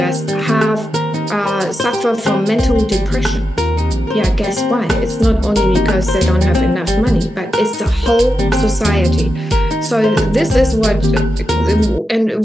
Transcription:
Already playing: synth keys D#3 A#3 C4 A#4, synth drone D#3 A#3 C4 G4, nylon-string guitar C4
0.15 shaker
0.28 nylon-string guitar G3, shaker
0.47 synth keys D#3 A#3 C4 G4, shaker
0.61 cross-stick, shaker
0.93 synth keys D#3 A#3 C4 C5, nylon-string guitar A#4, shaker
1.12 synth keys D#3 A#3 C4 G4, nylon-string guitar D#4, shaker
1.28 shaker
1.47 nylon-string guitar C5, shaker
1.61 shaker
1.80 nylon-string guitar C5, shaker
1.93 nylon-string guitar G4, shaker
2.25 synth keys D#3 A#3 C4 C5, nylon-string guitar C4, cross-stick, shaker
2.46 shaker
2.58 analog synth bass C2, nylon-string guitar C4, kick, shaker
2.79 shaker
2.91 analog synth bass G1, nylon-string guitar G3, open hi-hat, shaker
3.10 synth keys D#3 A#3 C4 G4, shaker
3.25 cross-stick, shaker
3.57 analog synth bass D#2, synth keys D#3 A#3 C4 F4, nylon-string guitar A#4, open hi-hat, shaker
3.75 synth keys D#3 A#3 C4 G4, nylon-string guitar D#4, shaker
3.91 analog synth bass A#1, shaker
4.10 nylon-string guitar C5
4.24 analog synth bass G1, kick, open hi-hat, shaker
4.43 nylon-string guitar G3, shaker
4.57 nylon-string guitar C4, shaker
4.87 synth keys D#3 A#3 C4 A#4, nylon-string guitar G3, kick, cross-stick, open hi-hat, shaker
5.10 shaker
5.22 analog synth bass C2, kick, shaker
5.43 shaker
5.56 analog synth bass G1, nylon-string guitar A#4, open hi-hat, shaker
5.74 synth keys D#3 A#3 C4 G4, nylon-string guitar D#4, shaker
5.88 cross-stick, shaker
6.08 nylon-string guitar C5
6.20 analog synth bass D#2, synth keys D#3 A#3 C4 C5, open hi-hat, shaker
6.40 synth keys D#3 A#3 C4 G4, nylon-string guitar G3, shaker
6.55 analog synth bass A#1, nylon-string guitar C4, shaker
6.87 analog synth bass G1, nylon-string guitar G3, open hi-hat, shaker
7.06 synth keys D#3 A#3 C4 G4, kick, shaker
7.21 shaker
7.53 nylon-string guitar A#4, cross-stick, open hi-hat, shaker
7.73 nylon-string guitar D#4, shaker
7.86 analog synth bass C2, kick, shaker
8.06 nylon-string guitar C5, shaker
8.19 analog synth bass G1, open hi-hat, shaker
8.38 synth keys D#3 A#3 C4 G4, nylon-string guitar G3, shaker
8.52 nylon-string guitar C4, cross-stick, shaker
8.84 analog synth bass D#2, synth keys D#3 A#3 C4 F4, nylon-string guitar G3, open hi-hat, shaker
9.03 synth keys D#3 A#3 C4 G4, shaker
9.18 analog synth bass A#1, shaker
9.51 analog synth bass G1, nylon-string guitar A#4, kick, open hi-hat, shaker
9.71 nylon-string guitar D#4, shaker
9.85 shaker
10.04 nylon-string guitar C5
10.15 synth keys D#3 A#3 C4 A#4, kick, cross-stick, open hi-hat, shaker
10.37 nylon-string guitar G3, shaker
10.50 analog synth bass C2, nylon-string guitar C4, kick, shaker
10.70 shaker
10.83 analog synth bass G1, nylon-string guitar G3, open hi-hat, shaker
11.02 synth keys D#3 A#3 C4 G4, shaker
11.17 cross-stick, shaker
11.37 shaker
11.49 analog synth bass D#2, synth keys D#3 A#3 C4 C5, nylon-string guitar A#4, open hi-hat, shaker
11.68 synth keys D#3 A#3 C4 G4, nylon-string guitar D#4, shaker
11.82 analog synth bass A#1, shaker

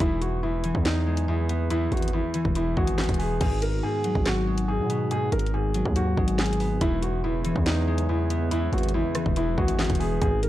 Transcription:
Already playing: harp B3
0.00 808-style bass E1, harp E2, grand piano E4, kick, closed hi-hat
0.21 grand piano F#4, closed hi-hat
0.43 harp E2, grand piano E4
0.64 harp E3, closed hi-hat
0.75 808-style bass E2, kick
0.85 harp E2, grand piano D#4, snare, clap, closed hi-hat
1.07 harp G#3
1.17 closed hi-hat
1.28 harp E2, grand piano E4
1.49 harp B3, closed hi-hat
1.70 harp E2, grand piano E4, closed hi-hat
1.92 808-style bass G#1, grand piano F#4, closed hi-hat
1.97 closed hi-hat
2.02 closed hi-hat
2.08 closed hi-hat
2.13 harp E2, grand piano E4
2.34 harp E3, closed hi-hat
2.45 808-style bass E1, kick
2.55 harp E2, grand piano E4, closed hi-hat
2.77 808-style bass G#1, harp G#3, grand piano F#4, kick
2.87 closed hi-hat
2.98 harp E2, snare, clap, closed hi-hat
3.04 closed hi-hat
3.09 808-style bass E1, kick, closed hi-hat
3.14 closed hi-hat
3.19 harp B3, grand piano G#4, open hi-hat
3.41 808-style bass G#1, harp G#2, analog synth pad D#3 G#3 B3 F#4, grand piano G#4, kick, closed hi-hat, crash
3.62 grand piano A#4, closed hi-hat
3.83 harp G#2, grand piano G#4
4.04 harp F#3, closed hi-hat
4.15 808-style bass G#1, kick
4.26 harp G#2, grand piano F#4, snare, clap, closed hi-hat
4.47 harp G#3
4.58 closed hi-hat
4.68 harp G#2, grand piano G#4
4.79 808-style bass B2
4.90 harp B3, closed hi-hat
5.11 harp G#2, grand piano G#4, closed hi-hat
5.32 808-style bass G#1, grand piano A#4, closed hi-hat
5.39 closed hi-hat
5.46 closed hi-hat
5.54 harp G#2, grand piano G#4
5.74 harp F#3, closed hi-hat
5.85 808-style bass D#2, kick
5.96 harp G#2, grand piano F#4, closed hi-hat
6.17 808-style bass G#1, harp G#3, kick
6.28 closed hi-hat
6.39 harp G#2, grand piano G#4, snare, clap, closed hi-hat
6.46 closed hi-hat
6.53 closed hi-hat
6.60 harp B3, open hi-hat
6.81 808-style bass E1, harp E2, analog synth pad C#3 E3, grand piano E4, kick, closed hi-hat
7.02 grand piano F#4, closed hi-hat
7.24 harp E2, grand piano E4
7.45 harp E3, closed hi-hat
7.56 808-style bass E2, kick
7.66 harp E2, grand piano D#4, snare, clap, closed hi-hat
7.88 harp G#3
7.98 closed hi-hat
8.09 harp E2, grand piano E4
8.30 harp B3, closed hi-hat
8.51 harp E2, grand piano E4, closed hi-hat
8.72 808-style bass G#1, grand piano F#4, closed hi-hat
8.78 closed hi-hat
8.83 closed hi-hat
8.89 closed hi-hat
8.94 harp E2, grand piano E4
9.15 harp E3, cross-stick, closed hi-hat
9.26 808-style bass E1, kick
9.36 harp E2, grand piano E4, closed hi-hat
9.58 808-style bass G#1, harp G#3, grand piano F#4, kick
9.68 closed hi-hat
9.79 harp E2, snare, clap, closed hi-hat
9.84 closed hi-hat
9.90 808-style bass E1, kick, closed hi-hat
9.95 closed hi-hat
10.00 harp B3, grand piano G#4, open hi-hat
10.21 808-style bass G#1, harp G#2, analog synth pad D#3 F#4, grand piano G#4, kick, closed hi-hat
10.43 grand piano A#4, closed hi-hat

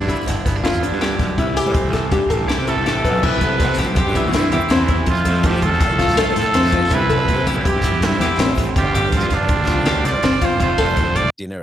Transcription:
Already playing: clean electric guitar G2 E4
0.00 picked electric bass G2, clean electric guitar D4
0.08 clean electric guitar D3, five-string banjo E4, kick, closed hi-hat
0.28 picked electric bass G1, clean electric guitar G2, snare, closed hi-hat
0.45 picked electric bass G1, clean electric guitar B3, kick, snare, closed hi-hat
0.56 clean electric guitar D4
0.63 clean electric guitar E4, five-string banjo F4, snare, closed hi-hat
0.74 picked electric bass E2
0.83 clean electric guitar B3, five-string banjo D4, closed hi-hat
0.92 picked electric bass G2
1.01 clean electric guitar G2, five-string banjo G4, snare, closed hi-hat
1.18 picked electric bass B1, clean electric guitar D3, kick, snare, closed hi-hat
1.38 picked electric bass C2, clean electric guitar C3, five-string banjo E4, kick, closed hi-hat
1.54 clean electric guitar E3, five-string banjo G4, closed hi-hat
1.66 picked electric bass A2
1.73 clean electric guitar C4, kick, closed hi-hat
1.84 picked electric bass C2
1.90 clean electric guitar E3, five-string banjo A4, kick, snare, closed hi-hat
2.10 clean electric guitar G2, picked electric bass G2, five-string banjo G4, kick, closed hi-hat
2.29 picked electric bass A1, clean electric guitar C4, five-string banjo A4, kick, closed hi-hat
2.48 clean electric guitar E4, five-string banjo G4, snare, closed hi-hat
2.58 picked electric bass C3, clean electric guitar G4
2.67 clean electric guitar A3, five-string banjo E4, trumpet A4, closed hi-hat
2.77 picked electric bass C2
2.84 picked electric bass A1, clean electric guitar C3, five-string banjo G4, snare, closed hi-hat
3.02 picked electric bass B1, clean electric guitar E3, five-string banjo B4, kick, closed hi-hat
3.22 picked electric bass C2, clean electric guitar C3, five-string banjo E4, trumpet B4, kick, crash
3.41 picked electric bass C2, clean electric guitar B3, five-string banjo A4, kick, closed hi-hat
3.60 picked electric bass C3, clean electric guitar C4, kick, snare, closed hi-hat
3.78 picked electric bass B1, five-string banjo G4, kick, snare, closed hi-hat
3.88 picked electric bass B1
3.96 clean electric guitar C4, five-string banjo G4, trumpet G4, kick, closed hi-hat
4.06 picked electric bass G2
4.15 clean electric guitar B3, five-string banjo E4, kick, closed hi-hat
4.25 picked electric bass E2
4.33 picked electric bass G2, clean electric guitar C4, trumpet E4, snare, closed hi-hat
4.52 picked electric bass E2, clean electric guitar C4, five-string banjo G4, closed hi-hat
4.70 picked electric bass E2, clean electric guitar D3, five-string banjo C4, snare, closed hi-hat
4.88 clean electric guitar E3, five-string banjo E4, kick, closed hi-hat
5.06 picked electric bass F2, clean electric guitar F2, trumpet F4, kick, closed hi-hat
5.25 picked electric bass F2, clean electric guitar A3, five-string banjo A4, closed hi-hat
5.43 picked electric bass F3, clean electric guitar C4, trumpet G4, kick, closed hi-hat
5.62 picked electric bass E2, clean electric guitar F4, trumpet A4, kick, closed hi-hat
5.72 picked electric bass E2
5.80 clean electric guitar C4, kick, snare, closed hi-hat
5.90 picked electric bass C2
5.98 clean electric guitar A3, five-string banjo F4, kick, snare, closed hi-hat
6.08 picked electric bass A2
6.17 picked electric bass C2, clean electric guitar F4, five-string banjo A4, snare, closed hi-hat
6.36 picked electric bass A2, clean electric guitar C4, trumpet A4, snare, closed hi-hat
6.54 picked electric bass F2, clean electric guitar A2, five-string banjo C4, snare, closed hi-hat
6.72 clean electric guitar B2, five-string banjo F4, kick, closed hi-hat
6.91 picked electric bass C2, clean electric guitar C3 E3 B3 C4, five-string banjo E4, trumpet B4, kick, closed hi-hat
6.95 clean electric guitar E4
7.10 picked electric bass C2, clean electric guitar B3, five-string banjo A4, kick, closed hi-hat
7.28 picked electric bass C3, clean electric guitar C4, kick, closed hi-hat
7.47 picked electric bass B1, clean electric guitar E4, five-string banjo G4, kick, closed hi-hat
7.57 picked electric bass B1
7.65 clean electric guitar C4, five-string banjo G4, trumpet G4, kick, closed hi-hat
7.75 picked electric bass G2
7.84 clean electric guitar B3, five-string banjo E4, kick, closed hi-hat
7.93 picked electric bass E2
8.02 picked electric bass G2, clean electric guitar C4, trumpet E4, snare, closed hi-hat
8.20 picked electric bass E2, clean electric guitar C4, five-string banjo G4, snare, closed hi-hat
8.38 picked electric bass A1, clean electric guitar B2, five-string banjo C4, snare, closed hi-hat
8.57 clean electric guitar A2, kick, snare, closed hi-hat
8.76 picked electric bass G1, clean electric guitar G2 D3 G3 C4 F4, trumpet G4, kick, closed hi-hat
8.94 picked electric bass G1, clean electric guitar G3, five-string banjo G4, closed hi-hat
9.12 picked electric bass G2, clean electric guitar C4, trumpet F4, kick, snare, closed hi-hat
9.30 picked electric bass F1, clean electric guitar F4, kick, snare, closed hi-hat
9.34 trumpet D4
9.41 picked electric bass F1
9.48 clean electric guitar C4, kick, closed hi-hat
9.59 picked electric bass D2
9.67 clean electric guitar G3, five-string banjo F4, kick, snare, closed hi-hat
9.77 picked electric bass C2
9.85 picked electric bass D2, clean electric guitar F4, five-string banjo G4, snare, closed hi-hat
10.05 picked electric bass C2, clean electric guitar C4, trumpet D5, snare, closed hi-hat
10.23 picked electric bass G1, clean electric guitar G2, five-string banjo C4, snare, closed hi-hat
10.41 clean electric guitar G3, five-string banjo F4, trumpet C5, kick, snare, closed hi-hat
10.59 picked electric bass F1, clean electric guitar F2 D3 A3 C4, five-string banjo F4, trumpet C5, kick, closed hi-hat
10.64 clean electric guitar F4
10.78 picked electric bass F1, clean electric guitar A3, five-string banjo A4, kick, snare, closed hi-hat
10.97 picked electric bass F2, clean electric guitar C4, kick, closed hi-hat
11.15 picked electric bass C2, clean electric guitar F4, five-string banjo G4, trumpet D5, kick, closed hi-hat
11.25 picked electric bass C2

